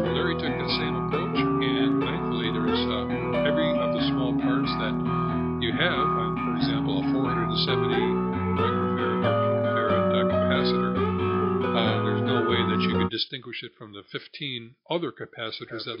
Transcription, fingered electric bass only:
X:1
M:4/4
L:1/8
Q:"Swing" 1/4=92
K:Em
V:1 name="Fingered electric bass" clef=bass
E,,, B,,, C,,2 D,,2 C,, B,,, | E,,, B,,, C,,2 D,,2 C,, B,,, | E,,, B,,, C,,2 D,,2 C,, ^A,,, | B,,, F,, G,,2 A,,2 G,, F,, |
B,,, F,, G,,2 A,,2 G,, F,, |]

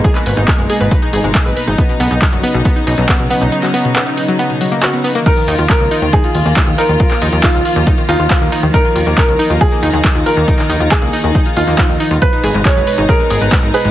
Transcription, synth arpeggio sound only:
X:1
M:4/4
L:1/16
Q:1/4=138
K:Ebm
V:1 name="Synth arpeggio sound"
A c c E A A, A c c E A A, A c c E | =B, =B,, B, ^D D ^F, B, B,, B, D D F, B, B,, B, D | ^D ^F, =B, =B,, B, D D F, B, B,, F, _B, ^F =B, B, _B, | E E, E F z B, E E, E F F B, E E, E F |
F B, E E, E F F B, E E, E F F B, E E, | E F F B, E E, E F F B, E E, E F F B, | E E, E F z B, E E, E F F B, E E, E F | c E A A, A c c E A A, A c c E A A, |]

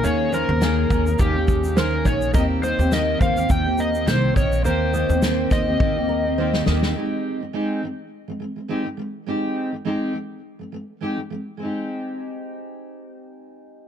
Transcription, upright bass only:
X:1
M:4/4
L:1/16
Q:"Swing 16ths" 1/4=104
K:Ab
V:1 name="Upright bass" clef=bass
E,,3 E,,3 E,,2 E,,6 B,,,2 | E,,3 E,,3 E,,2 E,,4 C,,2 B,,,2 | E,,3 E,,3 E,,2 E,,6 E,,2 | z16 |
z16 | z16 |]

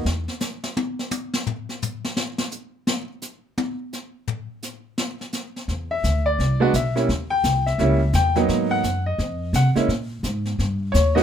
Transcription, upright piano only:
X:1
M:4/4
L:1/8
Q:"Swing" 1/4=171
K:G#m
V:1 name="Upright piano"
z8 | z8 | z8 | z8 |
z e2 =d3 e z | z =g2 e3 g z | z f2 d3 f z | z6 c d |]
V:2 name="Upright piano"
z8 | z8 | z8 | z8 |
z4 z [G,B,=DF] z [=G,A,CE] | z4 [=G,A,CE] z2 [F,A,B,D]- | [F,A,B,D]2 z4 z [G,A,CE] | z6 z [G,,A,B,DF] |]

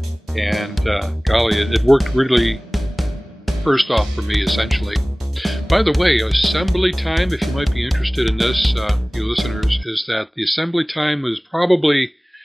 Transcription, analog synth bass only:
X:1
M:4/4
L:1/16
Q:1/4=122
K:Ebdor
V:1 name="Analog synth bass" clef=bass
E,,2 E,,3 z E,,2 E,,2 E,,2 E,,2 A,,,2 | A,,,2 z A,,,2 z A,,,2 A,,,2 z2 A,,,2 z2 | D,,4 D,,2 D,,2 D,,2 D,,2 D,,2 D,,2 | D,,4 D,,2 D,,2 D,,2 D,,2 D,,2 D,,2 |
_C,,4 C,,2 C,,2 C,,2 C,,2 C,,2 C,,2 |]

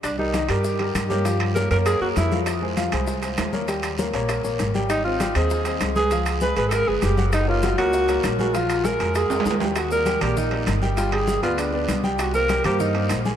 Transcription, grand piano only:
X:1
M:4/4
L:1/8
Q:1/4=198
K:Eb
V:1 name="Grand piano"
z [G,GB] [E,Ee] [G,GB]2 [G,GB]2 [B,B_d] | [F,Ff]2 [B,B_d] [B,Bd]2 [B,Bd]2 [F,Ff]- | [F,Ff] [A,Ac] [F,Ff] [A,Ac]2 [A,Ac]2 [B,B_d] | [G,Gg]2 [B,B_d] [B,Bd]2 [B,Bd]2 [G,Gg]- |
[G,Gg] [Cce] [G,Gg] [Cce]2 [Cce]2 [A,A_c] | [F,Ff]2 [A,A_c] [A,Ac]2 [A,Ac]2 [_G,_G_g]- | [_G,_G_g] [B,B_d] [G,Gg] [B,Bd]2 [B,Bd]2 [A,AB] | [F,Ff]2 [A,AB] [A,AB]2 [A,AB]2 [G,Gg] |
z [B,Bd] [G,Gg] [B,Bd]2 [B,Bd]2 [G,Gg] | [G,Gg] [G,Ag]2 [=B,=Bd]2 [B,Bd]2 [G,Gg]- | [G,Gg] [B,Bc] [G,Gg] [B,Bc]2 [B,Bc]2 [A,Aa] |]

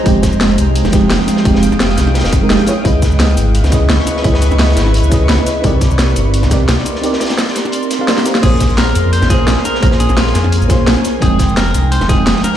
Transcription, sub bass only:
X:1
M:4/4
L:1/16
Q:"Swing 16ths" 1/4=172
K:Bbdor
V:1 name="Sub bass" clef=bass
F,,,3 F,,,3 C,,3 F,,,3 F,,, z3 | F,,,3 F,,,3 C,,3 F,,,3 F,,, z3 | D,,3 D,,3 A,,,3 D,,3 D,, z3 | D,,3 D,,3 A,,,3 D,,3 D,, z3 |
C,,3 C,,3 G,,,3 C,,3 C,, z3 | z16 | B,,,3 B,,,3 F,,3 B,,,3 B,,, z3 | B,,,3 B,,,3 F,,3 B,,,3 B,,, z3 |
F,,,3 F,,,3 C,,3 F,,,3 F,,, z3 |]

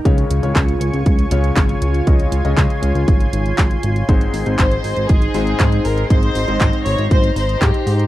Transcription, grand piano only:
X:1
M:4/4
L:1/16
Q:1/4=119
K:Dblyd
V:1 name="Grand piano"
[D,A,DFd]3 [D,A,DFd]6- [D,A,DFd] [D,A,DFd]6 | [D,A,DFe]3 [D,A,DFe]12- [D,A,DFe] | [A,,A,CEc]3 [A,,A,CEc]6- [A,,A,CEc] [A,,A,CEc]6 | [A,,A,CEe]3 [A,,A,CEe]12- [A,,A,CEe] |]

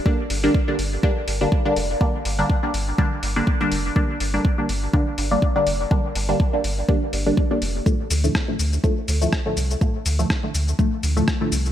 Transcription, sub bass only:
X:1
M:4/4
L:1/8
Q:"Swing 16ths" 1/4=123
K:Gm
V:1 name="Sub bass" clef=bass
z G,,, z G,,, z G,,, z F,,, | z G,,, z G,,, z G,,, z F,,, | z G,,, z G,,, z G,,, z F,,, | z G,,, z G,,, z G,,, z F,,, |
z D,, z D,, z D,, z C,, | z D,, z D,, z D,, z C,, |]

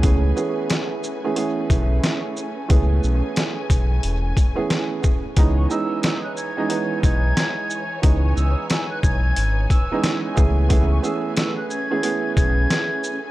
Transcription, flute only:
X:1
M:4/4
L:1/16
Q:"Swing 16ths" 1/4=90
K:C#m
V:1 name="Flute"
z16 | z16 | z c' e'2 e' f' g'4 g'6 | z c' e'2 e' f' g'4 e'3 z3 |
z c' e'2 e' f' g'4 g'6 |]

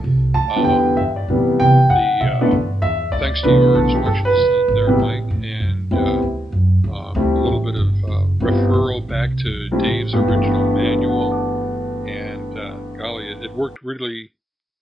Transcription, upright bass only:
X:1
M:4/4
L:1/8
Q:"Swing" 1/4=194
K:G
V:1 name="Upright bass" clef=bass
C,,2 D,,2 E,,2 G,,2 | A,, z C,2 D,2 B,,2 | G,,2 E,,2 D,,2 C,,2 | B,,,2 G,,,2 E,,,2 ^G,,,2 |
A,,,2 A,,2 F,,2 (3E,, C,, A,,, | D,,2 F,,2 E,,2 D,,2 | A,,,2 G,,,2 F,,,2 G,,,2 | A,,,2 C,,2 B,,,2 A,,,2 |
G,,,8- | G,,,8 |]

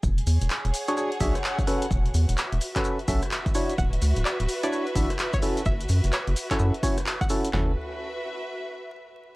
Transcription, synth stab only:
X:1
M:4/4
L:1/16
Q:"Swing 16ths" 1/4=128
K:F#m
V:1 name="Synth stab"
z6 z [DFGc] [DFGc] z [DFGe] z3 [CFAB] z | z6 z [CFAB] [CFAB] z [CFAe] z3 [DEFc] z | z6 z [DEFc] [DEFc] z [DEFe] z3 [CEFA] z | z6 z [CEFA] [CEFA] z [CEFc] z3 [CEFA] z |
[CEFA]2 z12 z2 |]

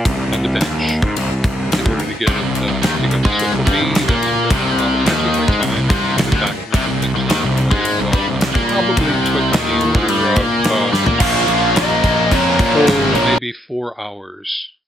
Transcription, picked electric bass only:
X:1
M:4/4
L:1/16
Q:1/4=108
K:Cphr
V:1 name="Picked electric bass" clef=bass
C,,4 E,,3 A,, C,, C,, C,,2 C,, =D,, z2 | C,, C,,2 C,, E,, C,,2 A,,2 C,, G,, C,,2 B,,3 | C,,4 E,,3 A,, C,, C,, C,,2 C,, =D,, z2 | C,, C,,2 C,, E,, C,,2 A,,2 C,, G,, C,,2 B,,3 |
C,,4 E,,3 A,, G,,2 B,,4 G,, B,, | B,,,2 B,,,2 B,,,2 B,,,2 F,,2 B,,2 A,,,2 B,,,2 |]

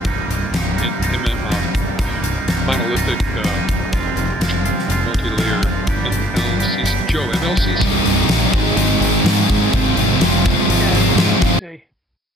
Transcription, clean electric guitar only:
X:1
M:4/4
L:1/8
Q:1/4=124
K:Cm
V:1 name="Clean electric guitar" clef=bass
[C,,G,,C,G,B,E] [C,G,B,E] [C,G,B,E] [C,,G,,C,G,B,E] [C,G,B,E] [C,G,B,E] [C,,G,,C,G,B,E] [C,G,B,E] | [C,,G,,C,G,B,E] [C,G,B,E] [C,G,B,E] [C,,G,,C,G,B,E] [C,G,B,E] [C,B,E] [C,,G,,C,G,B,E] [C,G,B,E] | [F,,C,F,A,CF] [F,A,CF] [F,A,CF] [F,,C,F,A,CF] [F,A,CF] [F,A,CF] [F,,C,F,A,CF] [F,A,CF] | [G,,D,G,=B,DG] [G,B,DG] [G,B,DG] [G,,D,G,B,DG] [G,B,DG] [G,B,DG] [G,,D,G,B,DG] [G,B,DG] |
z8 | z8 |]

